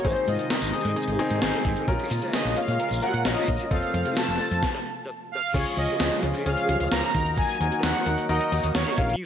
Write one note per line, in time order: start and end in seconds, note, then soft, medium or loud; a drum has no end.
0.05 0.13 G#1 loud
0.05 1.86 C3 medium
0.05 1.86 D#3 medium
0.05 1.86 G#3 medium
0.05 0.25 C4 medium
0.05 1.86 D#4 medium
0.05 0.25 D#4 medium
0.05 0.25 G#4 loud
0.05 0.28 C5 loud
0.05 kick loud
0.05 closed hi-hat medium
0.16 closed hi-hat soft
0.28 0.36 G#2 loud
0.28 0.48 C4 medium
0.28 0.48 D#4 medium
0.28 0.48 F4 medium
0.28 0.49 D#5 medium
0.28 closed hi-hat medium
0.39 closed hi-hat soft
0.50 0.71 C4 medium
0.50 0.71 D#4 medium
0.50 0.71 A#4 medium
0.50 1.61 D#5 loud
0.50 snare loud
0.50 closed hi-hat medium
0.62 0.71 G#1 loud
0.62 closed hi-hat soft
0.73 0.93 C4 medium
0.73 0.93 D#4 medium
0.73 0.93 G#4 medium
0.73 closed hi-hat medium
0.85 0.94 G#2 loud
0.85 closed hi-hat medium
0.96 1.16 C4 medium
0.96 1.16 D#4 medium
0.96 1.16 G#4 medium
0.96 closed hi-hat medium
1.08 1.17 G#1 loud
1.08 closed hi-hat medium
1.19 1.39 C4 loud
1.19 1.39 D#4 loud
1.19 1.39 G#4 loud
1.19 closed hi-hat medium
1.30 1.39 G#2 loud
1.30 closed hi-hat medium
1.42 1.51 G#1 loud
1.42 1.62 C4 loud
1.42 1.62 D#4 loud
1.42 1.62 G#4 loud
1.42 snare loud
1.42 closed hi-hat medium
1.54 closed hi-hat medium
1.65 1.74 G#1 loud
1.65 1.85 C4 medium
1.65 1.85 D#4 medium
1.65 1.85 G#4 loud
1.65 kick medium
1.65 closed hi-hat medium
1.76 closed hi-hat medium
1.88 1.97 A#1 loud
1.88 3.69 C#3 medium
1.88 3.69 G#3 medium
1.88 3.69 A#3 medium
1.88 2.08 C#4 loud
1.88 4.60 F4 medium
1.88 2.08 F4 loud
1.88 2.08 A#4 loud
1.88 kick loud
1.88 closed hi-hat medium
1.99 closed hi-hat soft
2.11 2.20 A#2 medium
2.11 2.31 C#4 medium
2.11 2.31 F4 medium
2.11 2.31 A#4 loud
2.11 closed hi-hat medium
2.22 closed hi-hat soft
2.33 2.54 C#4 medium
2.33 2.54 F4 medium
2.33 2.54 G#4 medium
2.33 2.57 D#5 medium
2.33 snare loud
2.33 closed hi-hat medium
2.45 2.54 A#1 medium
2.45 closed hi-hat soft
2.56 2.77 C#4 medium
2.56 2.77 F4 medium
2.56 2.77 C#5 medium
2.56 3.04 F5 medium
2.56 closed hi-hat medium
2.68 2.77 A#2 medium
2.68 closed hi-hat medium
2.79 3.00 C#4 medium
2.79 3.00 F4 medium
2.79 3.00 A#4 medium
2.79 closed hi-hat medium
2.91 3.00 A#1 medium
2.91 closed hi-hat medium
3.02 3.22 C#4 medium
3.02 3.22 F4 medium
3.02 3.22 A#4 loud
3.02 3.24 F#5 medium
3.02 closed hi-hat medium
3.14 3.23 A#2 loud
3.14 closed hi-hat medium
3.25 3.34 A#1 loud
3.25 3.45 C#4 loud
3.25 3.45 F4 medium
3.25 3.45 A#4 loud
3.25 3.73 D#5 medium
3.25 snare loud
3.25 closed hi-hat medium
3.37 closed hi-hat medium
3.48 3.57 A#1 loud
3.48 3.68 C#4 medium
3.48 3.68 F4 medium
3.48 3.68 A#4 medium
3.48 kick medium
3.48 closed hi-hat medium
3.60 closed hi-hat medium
3.71 3.80 F1 loud
3.71 4.62 C3 medium
3.71 4.62 F3 medium
3.71 4.62 A3 medium
3.71 3.91 C4 medium
3.71 3.91 F4 medium
3.71 3.91 A4 loud
3.71 4.18 F5 loud
3.71 kick loud
3.71 closed hi-hat medium
3.83 closed hi-hat soft
3.94 4.03 F2 medium
3.94 4.14 C4 medium
3.94 4.14 F4 medium
3.94 4.14 A4 medium
3.94 closed hi-hat medium
4.05 closed hi-hat medium
4.17 4.37 C4 medium
4.17 4.37 F4 medium
4.17 4.37 A4 medium
4.17 5.05 A5 loud
4.17 snare loud
4.17 closed hi-hat medium
4.28 4.37 F1 loud
4.28 closed hi-hat medium
4.40 4.60 C4 medium
4.40 4.60 F4 medium
4.40 4.60 A4 medium
4.40 open hi-hat medium
4.51 4.60 F2 loud
4.51 closed hi-hat medium
4.63 kick loud
4.63 snare medium
5.32 5.55 F5 loud
5.54 5.63 C#2 loud
5.54 7.13 C#3 medium
5.54 7.13 F3 medium
5.54 7.13 G#3 medium
5.54 5.74 C#4 loud
5.54 5.74 F4 medium
5.54 7.13 F4 medium
5.54 5.74 G#4 loud
5.54 5.76 C#5 loud
5.54 kick loud
5.54 closed hi-hat medium
5.54 crash loud
5.66 closed hi-hat soft
5.77 5.86 C#2 loud
5.77 5.97 C#4 medium
5.77 5.97 F4 medium
5.77 5.97 G#4 medium
5.77 6.20 D#5 medium
5.77 closed hi-hat medium
5.89 closed hi-hat medium
6.00 6.09 C#2 loud
6.00 6.20 C#4 medium
6.00 6.20 F4 medium
6.00 6.20 G#4 medium
6.00 snare loud
6.00 closed hi-hat medium
6.11 closed hi-hat medium
6.23 6.32 C#2 loud
6.23 6.43 C#4 medium
6.23 6.43 F4 medium
6.23 6.43 G#4 medium
6.23 closed hi-hat medium
6.35 closed hi-hat medium
6.46 6.55 C#2 loud
6.46 6.66 C#4 loud
6.46 6.66 F4 medium
6.46 6.66 G#4 loud
6.46 6.93 F5 loud
6.46 closed hi-hat medium
6.57 closed hi-hat medium
6.69 6.78 C#2 loud
6.69 6.89 C#4 medium
6.69 6.89 F4 medium
6.69 6.89 G#4 medium
6.69 closed hi-hat medium
6.80 6.89 C#2 loud
6.80 closed hi-hat medium
6.92 7.01 C#2 medium
6.92 7.12 C#4 medium
6.92 7.12 F4 medium
6.92 7.12 A#4 medium
6.92 7.39 A#5 loud
6.92 snare loud
6.92 closed hi-hat medium
7.03 closed hi-hat medium
7.15 7.41 D#2 loud
7.15 8.96 D#3 medium
7.15 8.96 F#3 medium
7.15 9.16 A#3 medium
7.15 7.55 D#4 medium
7.15 7.55 F#4 medium
7.15 8.96 F#4 medium
7.15 7.55 A#4 medium
7.15 kick medium
7.15 closed hi-hat medium
7.26 closed hi-hat medium
7.38 7.80 G#5 loud
7.38 kick loud
7.38 closed hi-hat medium
7.49 closed hi-hat soft
7.60 7.69 D#2 loud
7.60 7.81 D#4 medium
7.60 7.81 F#4 medium
7.60 7.81 A#4 medium
7.60 closed hi-hat medium
7.72 closed hi-hat medium
7.83 7.92 D#2 medium
7.83 8.03 D#4 medium
7.83 8.03 F#4 medium
7.83 8.03 A#4 medium
7.83 8.26 F#5 loud
7.83 snare loud
7.83 closed hi-hat medium
7.95 closed hi-hat medium
8.06 8.15 D#2 medium
8.06 8.26 D#4 medium
8.06 8.26 F#4 medium
8.06 8.26 A#4 medium
8.06 closed hi-hat medium
8.18 closed hi-hat medium
8.29 8.38 D#2 loud
8.29 8.49 D#4 loud
8.29 8.49 F#4 medium
8.29 8.49 A#4 loud
8.29 8.72 D#5 loud
8.29 closed hi-hat medium
8.41 closed hi-hat medium
8.52 8.61 D#2 loud
8.52 8.72 D#4 medium
8.52 8.72 F#4 medium
8.52 8.72 A#4 medium
8.52 closed hi-hat medium
8.63 8.72 D#2 loud
8.63 closed hi-hat medium
8.75 8.84 D#2 medium
8.75 8.95 D#4 medium
8.75 8.95 F#4 medium
8.75 8.95 A#4 medium
8.75 8.99 C#5 medium
8.75 snare loud
8.75 closed hi-hat medium
8.87 closed hi-hat medium
8.98 9.16 A#1 loud
8.98 9.16 C#3 medium
8.98 9.16 F3 medium
8.98 9.16 C#4 medium
8.98 9.16 F4 medium
8.98 9.16 A#4 medium
8.98 9.16 F5 medium
8.98 kick loud
8.98 closed hi-hat medium
9.09 closed hi-hat medium